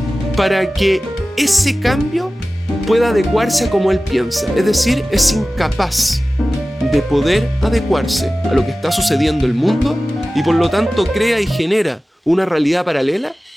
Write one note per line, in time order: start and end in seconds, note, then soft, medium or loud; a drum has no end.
0.00 0.33 A#1 medium
0.00 0.32 C3 medium
0.00 0.32 D#3 medium
0.00 0.32 A#3 medium
0.00 0.33 D4 medium
0.07 snare soft
0.20 0.36 D5 medium
0.20 snare soft
0.20 ride soft
0.34 0.74 D2 medium
0.34 ride medium
0.39 0.63 D#5 medium
0.64 0.76 D5 medium
0.75 1.16 D#2 medium
0.75 1.04 C5 medium
0.75 hi-hat pedal medium
0.75 ride medium
1.03 1.18 A#4 medium
1.03 snare soft
1.03 ride soft
1.17 1.57 F2 medium
1.17 1.45 G#4 medium
1.17 ride medium
1.45 1.59 G4 medium
1.45 snare soft
1.58 1.98 G2 medium
1.58 1.86 D#4 medium
1.58 hi-hat pedal soft
1.58 ride medium
1.86 1.99 C3 medium
1.86 1.99 G#3 medium
1.86 1.99 A#3 medium
1.86 1.99 D4 medium
1.86 2.39 G4 medium
1.86 kick medium
1.86 ride soft
2.00 2.39 A#2 medium
2.00 ride medium
2.40 2.80 F2 medium
2.40 hi-hat pedal medium
2.40 ride medium
2.68 3.21 D#3 medium
2.68 3.09 G3 medium
2.68 3.10 D4 medium
2.68 3.21 G4 medium
2.68 snare soft
2.68 ride soft
2.81 3.21 D#2 medium
2.81 ride medium
2.86 3.23 A#4 medium
3.10 3.62 G3 medium
3.10 3.63 D4 medium
3.10 3.62 D#4 medium
3.10 3.63 F4 medium
3.24 3.64 D2 medium
3.24 3.51 F5 medium
3.24 hi-hat pedal medium
3.24 ride medium
3.51 3.65 D5 medium
3.51 ride soft
3.65 4.05 F2 medium
3.65 3.92 D#5 medium
3.65 snare soft
3.65 ride medium
3.92 4.07 G4 medium
3.92 kick soft
4.06 4.46 D#2 medium
4.06 4.34 A#4 medium
4.06 hi-hat pedal medium
4.06 ride medium
4.34 4.48 D5 medium
4.34 ride soft
4.46 4.87 D2 medium
4.46 4.72 D3 medium
4.46 4.72 G#3 medium
4.46 4.72 C4 medium
4.46 4.72 F4 medium
4.46 4.62 C5 medium
4.46 snare soft
4.46 ride medium
4.64 4.76 A#4 medium
4.75 4.89 C5 medium
4.75 kick medium
4.88 5.02 C2 medium
4.88 5.15 D5 medium
4.88 hi-hat pedal medium
4.88 ride medium
5.01 5.14 G#1 medium
5.01 snare soft
5.14 5.28 F1 medium
5.14 5.28 D#3 medium
5.14 5.29 B3 medium
5.14 5.29 C#4 medium
5.14 5.29 F4 medium
5.14 5.30 C5 medium
5.14 snare soft
5.14 ride medium
5.29 5.42 C#2 medium
5.29 6.08 B4 medium
5.42 5.55 B1 medium
5.55 5.67 G#1 medium
5.55 snare soft
5.68 6.09 A#1 medium
5.68 hi-hat pedal medium
5.68 ride medium
5.98 snare soft
5.98 ride soft
6.10 6.51 C2 medium
6.10 ride medium
6.39 6.51 D3 medium
6.39 6.52 A#3 medium
6.39 6.52 C4 medium
6.39 6.52 D#4 medium
6.52 6.92 D2 medium
6.52 hi-hat pedal medium
6.52 ride medium
6.56 6.81 D5 medium
6.80 6.94 D#5 medium
6.80 ride soft
6.92 7.32 A#1 medium
6.92 ride medium
6.96 7.21 C5 medium
7.21 7.73 D5 medium
7.21 snare soft
7.33 7.74 C2 medium
7.33 snare soft
7.33 hi-hat pedal medium
7.33 ride medium
7.62 8.14 D3 medium
7.62 8.14 G#3 medium
7.62 8.15 C4 medium
7.62 8.15 D4 medium
7.62 kick medium
7.62 ride soft
7.75 8.15 D2 medium
7.75 ride medium
8.03 snare medium
8.16 8.56 F2 medium
8.16 8.45 E5 medium
8.16 hi-hat pedal medium
8.16 ride medium
8.44 8.57 F3 medium
8.44 8.57 G#3 medium
8.44 8.57 B3 medium
8.44 8.58 G4 medium
8.44 8.58 F5 medium
8.44 snare soft
8.44 ride soft
8.57 8.98 G2 medium
8.57 ride medium
8.62 8.87 D5 medium
8.86 9.38 F5 medium
8.86 ride soft
8.98 9.24 G#2 medium
8.98 hi-hat pedal medium
8.98 ride medium
9.27 muted upright bass stroke soft
9.27 kick medium
9.27 ride soft
9.40 9.80 C3 medium
9.40 ride medium
9.67 10.20 A#3 medium
9.67 10.20 C4 medium
9.67 10.20 D4 medium
9.67 10.20 D#4 medium
9.67 snare soft
9.81 10.21 A#2 loud
9.81 hi-hat pedal medium
9.81 ride medium
10.09 ride soft
10.16 10.23 F#5 medium
10.22 10.62 G2 medium
10.22 ride medium
10.27 10.38 G5 medium
10.37 10.50 G#5 medium
10.46 10.55 G5 medium
10.46 snare soft
10.58 10.64 F5 medium
10.63 11.04 F2 medium
10.63 hi-hat pedal medium
10.63 ride medium
10.69 10.79 D#5 medium
10.77 10.91 D5 medium
10.77 snare soft
10.86 10.95 C5 medium
10.91 snare soft
10.91 ride soft
10.99 11.05 A#4 medium
11.05 11.45 D#2 medium
11.05 ride medium
11.09 11.24 C5 medium
11.46 11.61 C2 loud
11.46 hi-hat pedal medium
11.46 high tom soft
11.50 11.61 D#5 medium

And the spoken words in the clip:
para que ese cambio pueda adecuarse a como él piensa. Es decir, es incapaz de poder adecuarse a lo que está sucediendo en el mundo y por lo tanto crea y genera una realidad paralela